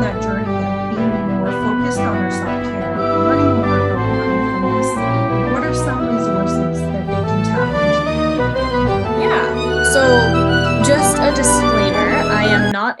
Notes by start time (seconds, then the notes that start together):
Already playing: B1 B2 B3 D4 G4 B4 D5
0.11 A1 A3 B3 A4 A5
0.30 G4
0.45 G1 G3 G4 D5 G5
0.63 B4
0.79 D4
0.95 E1 E2 E3 G3 B3 E4 G4 B4 E5
1.12 E1 B3 E4 G5
1.29 E1 B3 G4 E5
1.46 E1 G3 B3 B4 E5 B5
1.62 E1 B3 E4 B4 G5
1.78 E1 B3 E4 E5
1.95 G1 G2 G3 B3 E4 G4 E5 G5
2.12 G1 F#3 B3 E4 F#4 F#5 B5
2.29 G1 B3 B4 G5
2.45 G1 E3 G3 B3 E4 E5
2.62 G1 B3 E4 B4 B5
2.79 G1 B3 G5
2.96 G1 G2 B3 E4 G4 E5 D6 E6
3.14 D4 B4 B5
3.30 G1 B3 G4 D6
3.45 D4 B4 G5 B5
3.62 G1 B3 D4 G4 D5 D6
3.78 D4 G4 B4 B5
3.95 A1 A2 A3 C4 F#4 C5 A5 C6
4.12 C4 A4 C6
4.29 A1 A3 F#4 A5
4.46 C4 A4 F#5 C6
4.62 A1 A3 C4 F#4 C5 A5 C6
4.79 C4 F#4 A4 C6
4.95 A#1 A#2 G3 A#3 C#4 E4 G4 G5
5.12 C#4 E4 G4 E5 A#5
5.29 B1 B2 G3 B3 E4 E5
5.46 B3 D4 E4 G4 B4 D5 G5 D6
5.55 D#4 D#5 D#6
5.62 B1 B2 B3 D#4 F#4 D#5
5.81 B3 D#4 F#4 B4 F#5
5.99 E2 E3 G3 B3 E4 G4 E5 E6
6.17 B3 G4 G5
6.35 E2 G3 E4 B4 E5
6.54 B3 G4 G5
6.71 E2 G3 E4 B4 E5
6.89 E3 B3 G4 G5
6.94 B3
6.98 G4
7.03 G1 G4 B4 G5
7.07 G2 G3 G4 G5
7.23 A1 A2 A3 A4 A5
7.56 B1 B2 B3 B4 B5
7.73 D2 D3 D4 D5 D6
7.88 D#3
7.93 B3
7.98 F#4
8.02 D#2 D#3 B4
8.06 D#4 D#5 D#6
8.38 B1 B2 B3 B4 B5
8.55 C2 C3 C4 C5 C6
8.71 B1 B2 B3 B4 B5
8.87 G1 G2 D#3 G3 G4 G5
8.92 B3
9.01 D#2 A3 B3 F#4 A4 B4 A5
9.05 D#2 F#4 A4 A5
9.21 B4 B5
9.54 D#5 D#6
9.69 F#5 F#6
9.85 E3
9.89 B3
9.94 E4
9.98 E1 G3 E4 G4 G5 G6
10.02 E2 E4 G4 G6
10.33 E5 E6
10.49 F#5 F#6
10.65 E5 E6
10.80 B2 B4 B5
10.85 B3
10.89 D4
10.94 G3 D4 G4 B4 G5
10.98 B1 B2 G3 B3 D4 G5
11.14 A4 A5
11.29 C5 C6
11.45 B4 B5
11.61 G3 D4 D5 D6
11.76 E2
11.81 B3
11.85 D4
11.90 E1 D4 G#4 D5 D6
11.94 E2 G#3 D4 D6
12.09 E5 E6
12.42 F#5 F#6
12.58 G#3 D4 G#5 G#6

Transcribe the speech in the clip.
that journey of being more focused on their self-care learning more about mindfulness what are some resources that they can tap into yeah so just a disclaimer I am not